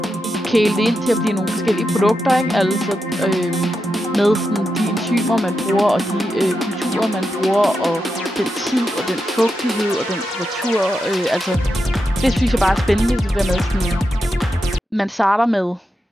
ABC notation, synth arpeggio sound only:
X:1
M:4/4
L:1/16
Q:1/4=146
K:F
V:1 name="Synth arpeggio sound" clef=bass
A, F, A, _G F F, F, _G, F, G, G F, A, F, A, G | F F, F, _G, F, G, _G F, A, F, A, G F F, F, G, | F, _G, _G F, A, F, A, G F F, F, F, F, F, G A, | A, F, A, _G F _G, F, G, F, G, G F, A, F, A, G |
F _G, F, G, F, G, _G F, A, F, A, G F G, F, G, | F, _G, _G F, A, F, A, G F G, F, G, F, G, G F, | A, F, A, _G F _G, F, G, F, G, F, F, C C A, F | F, A, F F A, F, F, F, F, _G, F, A, F, A, F F |
A, F, F, F, z _G, F, A, F, A, F F A, F, F, F, |]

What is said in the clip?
kæle det ind til at blive nogle forskellige produkter, ikke? Altså, øh, med sådan de enzymer, man bruger, og de øh, kulturer, man bruger, og den tid, og den fugtighed, og den temperatur. Øh, altså, det synes jeg bare er spændende, det der med sådan, man starter med